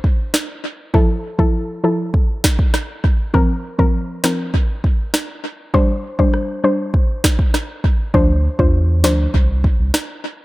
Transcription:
0.04 kick
0.34 cross-stick, snare
0.94 F3 E4 A4, kick
1.39 F3 E4 A4, kick
1.84 F3 E4 A4
2.14 kick
2.44 kick, cross-stick, snare
2.59 kick
2.74 cross-stick, snare
3.04 kick
3.34 F3 C4 A#4, kick
3.79 F3 C4 A#4, kick
4.24 F3 C4 A#4, cross-stick, snare
4.54 kick
4.84 kick
5.14 cross-stick, snare
5.74 G3 D4 C5, kick
6.19 G3 D4 C5, kick
6.34 cross-stick
6.64 G3 D4 C5
6.94 kick
7.24 kick, cross-stick, snare
7.39 kick
7.54 cross-stick, snare
7.84 kick
8.14 D2 F3 D4 C5, kick
8.59 E2 D4 F4 C5, kick
9.04 D2 F3 D4 C5, cross-stick, snare
9.34 C2, kick
9.64 kick
9.79 C2
9.94 cross-stick, snare

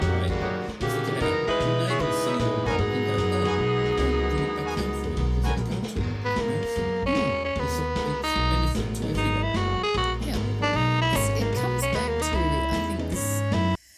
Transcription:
Already playing: C#3 A#3 D#4 F#4 G4 A#4 C#5 F#5
0.01 F2 D#3 G3 C#4 F#4, hi-hat pedal, ride
0.28 C#3 G3 A#3 F#4, kick, crash
0.40 F#2 D#3 G3 C#4 D#4 F#4 G4 C#5 F#5
0.67 muted upright bass stroke, snare
0.80 A#2 C#3 D#3 G3 A#3 C#4 F#4 G4, hi-hat pedal, ride
1.06 E3 G#3 B3 C#4 D#4, ride
1.20 C#3 E3 F#3 B3 D#4 A#4, ride
1.47 G#3 D#4 E4 B4, muted upright bass stroke
1.60 B2 C#3 E3 B3 D#4, hi-hat pedal, ride
1.87 B3 E4 G#4 C#5, ride
1.99 C#3 E3 G#3 B3 D#4 E4 B4, ride
2.25 D#4 B4 C#5 E5
2.39 A#2 C#3 E3 G#3 B3 D#4 E4 B4, snare, hi-hat pedal, ride
2.65 F#3 B3 D#4 F#4 A#4 B4 G#5, kick, ride
2.77 G#2 F#3 G#3 A#3 B3 D#4 F#4 G#4 A#4, ride
3.18 F#2 G#3 B3 F#4 A#4, hi-hat pedal, ride
3.44 F#4 A#4 B4 G#5, ride
3.58 B1 G#3 B3 F#4 A#4
3.84 snare
3.97 C#2 G#3 B3 F#4 A#4, hi-hat pedal, ride
4.23 F#3 G#3 A#3 B3 D#4
4.37 D#2 G#3 B3 F#4 A#4, ride
4.64 F#4 A#4 B4 G#5
4.77 C#2 G#3 B3 F#4 A#4, hi-hat pedal, ride
5.03 ride
5.16 B1 G#3 B3 F#4 A#4, ride
5.43 F#4 A#4 B4 G#5, snare
5.57 A#1 G#3 B3 F#4 A#4, hi-hat pedal, high tom
5.70 snare
5.83 muted upright bass stroke, snare
5.96 G#1 G#3 B3 F#4 A#4, kick, crash
6.25 B3
6.36 G#2 G#3 B3 F#4 A#4, snare, hi-hat pedal, ride
6.40 A#3
6.63 muted upright bass stroke, ride
6.76 F#2 G#3 B3 F#4, ride
6.80 A#4
7.03 C#4, kick
7.15 E2 G#3 B3 F#4 A#4, snare, hi-hat pedal, ride
7.45 C#4
7.56 D#2 G#3 B3 F#4 A#4, ride
7.60 B3
7.95 C#2 G#3 B3 F#4 A#4, snare, hi-hat pedal, ride
8.23 D#4
8.35 B1 G#3 B3 F#4 A#4, ride
8.75 A1 G#3 B3 F#4 A#4, snare, hi-hat pedal, ride
9.02 F#3 G#3 A#3 B3 D#4, ride
9.14 G#1 G#3 B3 D#4 F#4 A#4, ride
9.43 E4
9.54 F#1 G#3 B3 F#4 A#4, snare, hi-hat pedal, ride
9.81 G#4, muted upright bass stroke
9.94 A#1 G#3 B3 F#4 A#4, ride
10.21 snare
10.33 G#1 G#3 B3 F#4 A#4, snare, hi-hat pedal, ride
10.60 F#3 G#3 A#3 B3 D4 D#4
10.73 B1 G#3 B3 D#4 F#4 A#4, ride
11.01 E4
11.13 G#1 G#3 B3 C#4 F#4 A#4, snare, hi-hat pedal, ride
11.39 F#3 G#3 A#3 B3 D#4, snare, ride
11.52 B1 G#3 B3 F#4 A#4, ride
11.56 B3
11.82 C#4
11.92 D#2 G#3 B3 F#4 A#4, snare, hi-hat pedal, ride
12.08 A#3
12.19 D#4, ride
12.32 C#2 C#3 E3 B3 D#4 E4, ride
12.71 E2 C#3 E3 B3 D#4, snare, hi-hat pedal, ride
12.98 E3 G#3 B3 C#4 D#4, ride
13.10 G#2 C#3 E3 B3 D#4, ride
13.15 C#4
13.51 F#2 C#3 E3 B3 D#4 E4, snare, hi-hat pedal, ride

